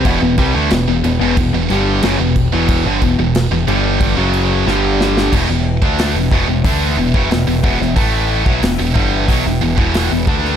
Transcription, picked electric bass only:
X:1
M:4/4
L:1/16
Q:1/4=91
K:Em
V:1 name="Picked electric bass" clef=bass
E,,, E,,, C,, D,, E,,, E,,, E,,, E,,, E,,, E,,, G,,,2 F,,, E,,,2 E,,,- | E,,, G,,, E,,, E,,,2 E,,, G,,,3 F,,,3 G,,,4 | E,,, E,,,2 D,,2 E,,, E,,, E,,, D,,2 E,,, F,,, E,,, E,,, E,,, E,,, | A,,,3 B,,, E,,, E,,, G,,,2 B,,, E,,, E,,, E,,,2 E,,, D,,2 |]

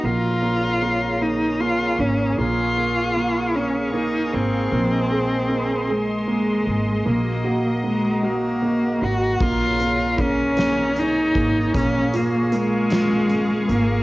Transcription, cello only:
X:1
M:6/8
L:1/8
Q:3/8=51
K:Bbm
V:1 name="Cello"
F3 E F D | F3 D E C- | C3 A,3 | B,2 A, B,2 G |
F2 D2 E2 | D B, A,3 B, |]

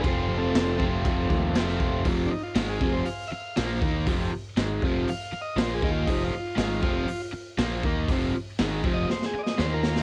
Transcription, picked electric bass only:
X:1
M:4/4
L:1/8
Q:1/4=119
K:Cdor
V:1 name="Picked electric bass" clef=bass
F,,, F,,, F,,, F,,, F,,, E,, F,,, F,,, | F,,, z _A,,, F,,, z2 B,,, E,, | F,,, z _A,,, F,,, z2 B,,, E,, | F,,, z _A,,, F,,, z2 B,,, E,, |
F,,, z _A,,, F,,, z2 E,,2 |]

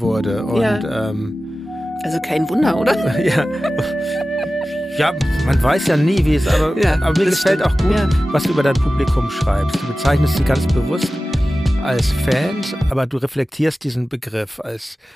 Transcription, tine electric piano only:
X:1
M:4/4
L:1/8
Q:"Swing 16ths" 1/4=93
K:Dmix
V:1 name="Tine electric piano"
[D,,F,A,CE]8 | [D,,F,A,CE]8 | [=F,^F,A,CE]8 | [F,A,CE]8 |
[G,B,DEF]8 |]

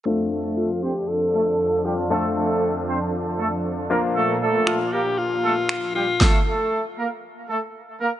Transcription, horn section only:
X:1
M:4/4
L:1/16
Q:1/4=117
K:F
V:1 name="Horn section"
[A,A]2 [A,A]3 z [Cc] z3 [A,A] z3 [G,G] z | [A,A]2 [A,A]3 z [Cc] z3 [A,A] z3 [B,B] z | [A,A]2 [A,A]3 z [B,B] z3 [A,A] z3 [G,G] z | [A,A]2 [A,A]3 z [B,B] z3 [A,A] z3 [B,B] z |]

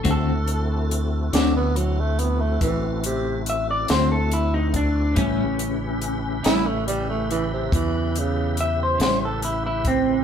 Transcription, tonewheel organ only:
X:1
M:12/8
L:1/8
Q:3/8=47
K:Amix
V:1 name="Tonewheel organ"
[A,=CEF]12 | [C,EGB]12 |]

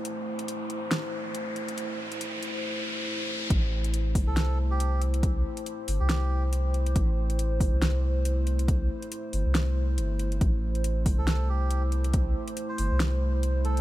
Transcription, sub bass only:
X:1
M:4/4
L:1/16
Q:"Swing 16ths" 1/4=139
K:Am
V:1 name="Sub bass" clef=bass
z16 | z16 | A,,,6 G,,, C,,8- C,,- | C,,2 z4 G,,, C,,8- C,, |
A,,,6 G,,, C,,8- C,,- | C,,2 z4 G,,, C,,4- C,, G,,,4 | A,,,6 G,,, C,,8- C,,- | C,,2 z4 G,,, C,,8- C,, |]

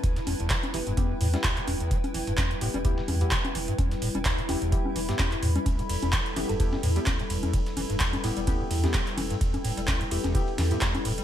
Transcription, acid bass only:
X:1
M:4/4
L:1/16
Q:"Swing 16ths" 1/4=128
K:Em
V:1 name="Acid bass" clef=bass
D,, E, E,, E,, G, z E, G,, E,, G,, A,, G, D,, E, E,, E,, | G, z E, G,, E,, G,, A,, G, D,, E, E,, E,, G, z E, G,, | E,, G,, A,, G, D,, E, E,, E,, G, z E, G,, E,, G,, A,, G, | D,, E, E,, E,, G, z E, G,, E,, G,, A,, G, D,, E, E,, E,, |
G, z E, G,, E,, G,, A,, G, D,, E, E,, E,, G, z E, G,, | E,, G,, A,, G, D,, E, E,, E,, G, z E, G,, E,, G,, A,, G, |]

